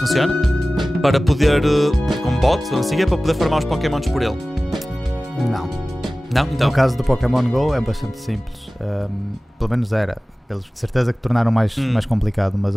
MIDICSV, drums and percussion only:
0, 0, Header, 1, 2, 480
1, 0, Start_track
1, 0, Tempo, 659051
1, 1039, Time_signature, 4, 2, 24, 8
1, 9235, End_track
2, 0, Start_track
2, 0, Title_t, "Drums"
2, 74, Note_on_c, 9, 62, 53
2, 86, Note_on_c, 9, 42, 82
2, 147, Note_off_c, 9, 62, 0
2, 158, Note_off_c, 9, 42, 0
2, 318, Note_on_c, 9, 36, 92
2, 321, Note_on_c, 9, 62, 52
2, 321, Note_on_c, 9, 64, 76
2, 323, Note_on_c, 9, 42, 79
2, 391, Note_off_c, 9, 36, 0
2, 394, Note_off_c, 9, 62, 0
2, 394, Note_off_c, 9, 64, 0
2, 396, Note_off_c, 9, 42, 0
2, 448, Note_on_c, 9, 42, 57
2, 520, Note_off_c, 9, 42, 0
2, 562, Note_on_c, 9, 63, 87
2, 565, Note_on_c, 9, 38, 66
2, 634, Note_off_c, 9, 63, 0
2, 638, Note_off_c, 9, 38, 0
2, 691, Note_on_c, 9, 48, 68
2, 763, Note_off_c, 9, 48, 0
2, 799, Note_on_c, 9, 63, 71
2, 804, Note_on_c, 9, 45, 92
2, 872, Note_off_c, 9, 63, 0
2, 876, Note_off_c, 9, 45, 0
2, 932, Note_on_c, 9, 43, 100
2, 1005, Note_off_c, 9, 43, 0
2, 1039, Note_on_c, 9, 62, 50
2, 1042, Note_on_c, 9, 36, 103
2, 1043, Note_on_c, 9, 42, 93
2, 1111, Note_off_c, 9, 62, 0
2, 1115, Note_off_c, 9, 36, 0
2, 1116, Note_off_c, 9, 42, 0
2, 1175, Note_on_c, 9, 42, 33
2, 1248, Note_off_c, 9, 42, 0
2, 1284, Note_on_c, 9, 42, 75
2, 1357, Note_off_c, 9, 42, 0
2, 1409, Note_on_c, 9, 36, 97
2, 1414, Note_on_c, 9, 42, 50
2, 1482, Note_off_c, 9, 36, 0
2, 1487, Note_off_c, 9, 42, 0
2, 1517, Note_on_c, 9, 63, 77
2, 1523, Note_on_c, 9, 42, 74
2, 1532, Note_on_c, 9, 38, 99
2, 1590, Note_off_c, 9, 63, 0
2, 1596, Note_off_c, 9, 42, 0
2, 1604, Note_off_c, 9, 38, 0
2, 1761, Note_on_c, 9, 42, 80
2, 1762, Note_on_c, 9, 36, 87
2, 1834, Note_off_c, 9, 36, 0
2, 1834, Note_off_c, 9, 42, 0
2, 1898, Note_on_c, 9, 42, 61
2, 1971, Note_off_c, 9, 42, 0
2, 1995, Note_on_c, 9, 62, 51
2, 2008, Note_on_c, 9, 42, 87
2, 2068, Note_off_c, 9, 62, 0
2, 2081, Note_off_c, 9, 42, 0
2, 2239, Note_on_c, 9, 36, 92
2, 2241, Note_on_c, 9, 62, 48
2, 2241, Note_on_c, 9, 64, 71
2, 2245, Note_on_c, 9, 42, 78
2, 2312, Note_off_c, 9, 36, 0
2, 2314, Note_off_c, 9, 62, 0
2, 2314, Note_off_c, 9, 64, 0
2, 2318, Note_off_c, 9, 42, 0
2, 2368, Note_on_c, 9, 42, 55
2, 2441, Note_off_c, 9, 42, 0
2, 2473, Note_on_c, 9, 42, 99
2, 2481, Note_on_c, 9, 38, 117
2, 2484, Note_on_c, 9, 63, 76
2, 2546, Note_off_c, 9, 42, 0
2, 2553, Note_off_c, 9, 38, 0
2, 2557, Note_off_c, 9, 63, 0
2, 2606, Note_on_c, 9, 42, 34
2, 2678, Note_off_c, 9, 42, 0
2, 2722, Note_on_c, 9, 42, 67
2, 2725, Note_on_c, 9, 63, 67
2, 2795, Note_off_c, 9, 42, 0
2, 2798, Note_off_c, 9, 63, 0
2, 2850, Note_on_c, 9, 42, 46
2, 2923, Note_off_c, 9, 42, 0
2, 2958, Note_on_c, 9, 42, 88
2, 2959, Note_on_c, 9, 62, 51
2, 2961, Note_on_c, 9, 36, 97
2, 3031, Note_off_c, 9, 42, 0
2, 3032, Note_off_c, 9, 62, 0
2, 3034, Note_off_c, 9, 36, 0
2, 3092, Note_on_c, 9, 42, 33
2, 3165, Note_off_c, 9, 42, 0
2, 3202, Note_on_c, 9, 62, 31
2, 3203, Note_on_c, 9, 42, 68
2, 3275, Note_off_c, 9, 62, 0
2, 3276, Note_off_c, 9, 42, 0
2, 3329, Note_on_c, 9, 36, 97
2, 3330, Note_on_c, 9, 42, 46
2, 3402, Note_off_c, 9, 36, 0
2, 3403, Note_off_c, 9, 42, 0
2, 3439, Note_on_c, 9, 42, 69
2, 3441, Note_on_c, 9, 63, 73
2, 3448, Note_on_c, 9, 38, 113
2, 3512, Note_off_c, 9, 42, 0
2, 3514, Note_off_c, 9, 63, 0
2, 3521, Note_off_c, 9, 38, 0
2, 3574, Note_on_c, 9, 42, 34
2, 3647, Note_off_c, 9, 42, 0
2, 3680, Note_on_c, 9, 42, 75
2, 3682, Note_on_c, 9, 36, 81
2, 3753, Note_off_c, 9, 42, 0
2, 3754, Note_off_c, 9, 36, 0
2, 3817, Note_on_c, 9, 42, 61
2, 3889, Note_off_c, 9, 42, 0
2, 3921, Note_on_c, 9, 62, 48
2, 3927, Note_on_c, 9, 42, 71
2, 3994, Note_off_c, 9, 62, 0
2, 3999, Note_off_c, 9, 42, 0
2, 4051, Note_on_c, 9, 42, 34
2, 4124, Note_off_c, 9, 42, 0
2, 4163, Note_on_c, 9, 42, 71
2, 4165, Note_on_c, 9, 62, 50
2, 4236, Note_off_c, 9, 42, 0
2, 4238, Note_off_c, 9, 62, 0
2, 4285, Note_on_c, 9, 42, 54
2, 4358, Note_off_c, 9, 42, 0
2, 4394, Note_on_c, 9, 42, 96
2, 4401, Note_on_c, 9, 38, 109
2, 4408, Note_on_c, 9, 63, 80
2, 4466, Note_off_c, 9, 42, 0
2, 4474, Note_off_c, 9, 38, 0
2, 4481, Note_off_c, 9, 63, 0
2, 4536, Note_on_c, 9, 38, 34
2, 4609, Note_off_c, 9, 38, 0
2, 4638, Note_on_c, 9, 49, 72
2, 4640, Note_on_c, 9, 36, 90
2, 4644, Note_on_c, 9, 63, 61
2, 4710, Note_off_c, 9, 49, 0
2, 4713, Note_off_c, 9, 36, 0
2, 4717, Note_off_c, 9, 63, 0
2, 4766, Note_on_c, 9, 42, 48
2, 4839, Note_off_c, 9, 42, 0
2, 4879, Note_on_c, 9, 62, 48
2, 4880, Note_on_c, 9, 42, 90
2, 4952, Note_off_c, 9, 62, 0
2, 4953, Note_off_c, 9, 42, 0
2, 5123, Note_on_c, 9, 42, 69
2, 5127, Note_on_c, 9, 62, 33
2, 5196, Note_off_c, 9, 42, 0
2, 5199, Note_off_c, 9, 62, 0
2, 5249, Note_on_c, 9, 36, 86
2, 5251, Note_on_c, 9, 42, 48
2, 5322, Note_off_c, 9, 36, 0
2, 5324, Note_off_c, 9, 42, 0
2, 5356, Note_on_c, 9, 42, 81
2, 5364, Note_on_c, 9, 38, 113
2, 5367, Note_on_c, 9, 63, 63
2, 5428, Note_off_c, 9, 42, 0
2, 5437, Note_off_c, 9, 38, 0
2, 5440, Note_off_c, 9, 63, 0
2, 5492, Note_on_c, 9, 42, 38
2, 5565, Note_off_c, 9, 42, 0
2, 5596, Note_on_c, 9, 42, 77
2, 5600, Note_on_c, 9, 36, 91
2, 5668, Note_off_c, 9, 42, 0
2, 5673, Note_off_c, 9, 36, 0
2, 5733, Note_on_c, 9, 42, 57
2, 5806, Note_off_c, 9, 42, 0
2, 5836, Note_on_c, 9, 62, 47
2, 5845, Note_on_c, 9, 42, 78
2, 5908, Note_off_c, 9, 62, 0
2, 5917, Note_off_c, 9, 42, 0
2, 6079, Note_on_c, 9, 36, 89
2, 6083, Note_on_c, 9, 62, 48
2, 6083, Note_on_c, 9, 64, 68
2, 6088, Note_on_c, 9, 42, 72
2, 6152, Note_off_c, 9, 36, 0
2, 6156, Note_off_c, 9, 62, 0
2, 6156, Note_off_c, 9, 64, 0
2, 6160, Note_off_c, 9, 42, 0
2, 6207, Note_on_c, 9, 42, 52
2, 6279, Note_off_c, 9, 42, 0
2, 6313, Note_on_c, 9, 42, 100
2, 6320, Note_on_c, 9, 38, 102
2, 6325, Note_on_c, 9, 63, 81
2, 6386, Note_off_c, 9, 42, 0
2, 6393, Note_off_c, 9, 38, 0
2, 6398, Note_off_c, 9, 63, 0
2, 6560, Note_on_c, 9, 36, 95
2, 6561, Note_on_c, 9, 42, 62
2, 6563, Note_on_c, 9, 63, 67
2, 6633, Note_off_c, 9, 36, 0
2, 6634, Note_off_c, 9, 42, 0
2, 6636, Note_off_c, 9, 63, 0
2, 6691, Note_on_c, 9, 42, 47
2, 6764, Note_off_c, 9, 42, 0
2, 6800, Note_on_c, 9, 42, 89
2, 6800, Note_on_c, 9, 62, 52
2, 6872, Note_off_c, 9, 42, 0
2, 6872, Note_off_c, 9, 62, 0
2, 7041, Note_on_c, 9, 42, 67
2, 7042, Note_on_c, 9, 62, 30
2, 7114, Note_off_c, 9, 42, 0
2, 7115, Note_off_c, 9, 62, 0
2, 7168, Note_on_c, 9, 36, 90
2, 7171, Note_on_c, 9, 42, 48
2, 7241, Note_off_c, 9, 36, 0
2, 7244, Note_off_c, 9, 42, 0
2, 7276, Note_on_c, 9, 42, 75
2, 7280, Note_on_c, 9, 63, 70
2, 7285, Note_on_c, 9, 38, 100
2, 7349, Note_off_c, 9, 42, 0
2, 7353, Note_off_c, 9, 63, 0
2, 7358, Note_off_c, 9, 38, 0
2, 7518, Note_on_c, 9, 42, 74
2, 7520, Note_on_c, 9, 36, 85
2, 7591, Note_off_c, 9, 42, 0
2, 7593, Note_off_c, 9, 36, 0
2, 7654, Note_on_c, 9, 42, 60
2, 7727, Note_off_c, 9, 42, 0
2, 7754, Note_on_c, 9, 62, 48
2, 7762, Note_on_c, 9, 42, 74
2, 7827, Note_off_c, 9, 62, 0
2, 7835, Note_off_c, 9, 42, 0
2, 7997, Note_on_c, 9, 36, 95
2, 8001, Note_on_c, 9, 62, 49
2, 8003, Note_on_c, 9, 42, 71
2, 8070, Note_off_c, 9, 36, 0
2, 8074, Note_off_c, 9, 62, 0
2, 8076, Note_off_c, 9, 42, 0
2, 8128, Note_on_c, 9, 42, 54
2, 8201, Note_off_c, 9, 42, 0
2, 8235, Note_on_c, 9, 42, 94
2, 8243, Note_on_c, 9, 38, 109
2, 8243, Note_on_c, 9, 63, 73
2, 8308, Note_off_c, 9, 42, 0
2, 8316, Note_off_c, 9, 38, 0
2, 8316, Note_off_c, 9, 63, 0
2, 8480, Note_on_c, 9, 36, 96
2, 8481, Note_on_c, 9, 46, 61
2, 8482, Note_on_c, 9, 63, 68
2, 8553, Note_off_c, 9, 36, 0
2, 8553, Note_off_c, 9, 46, 0
2, 8554, Note_off_c, 9, 63, 0
2, 8609, Note_on_c, 9, 42, 43
2, 8682, Note_off_c, 9, 42, 0
2, 9235, End_track
0, 0, End_of_file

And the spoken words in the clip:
funciona, para poder, uh, com bots ou não sei o que, para poder farmar os Pokémons por ele. Não. Não? Então. No caso do Pokémon Go é bastante simples. Ahm, pelo menos era. Eles de certeza que tornaram mais, Hum. mais complicado, mas